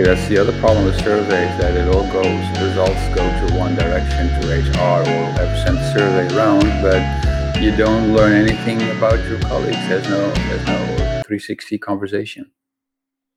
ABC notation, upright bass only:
X:1
M:12/8
L:1/8
Q:3/8=64
K:C#dor
V:1 name="Upright bass" clef=bass
F,,,2 F,,, F,,2 C,, F,,3 F,,,2 G,, | C,,2 C,, C,2 G,,, C,3 C,,2 C,, | B,,,2 B,,, B,,2 F,, B,,3 B,,,2 B,, |]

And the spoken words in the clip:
That's the other problem with surveys that it all goes, the results go to one direction to HR or whoever sent the survey around, but you don't learn anything about your colleagues. There's no there's no 360 conversation.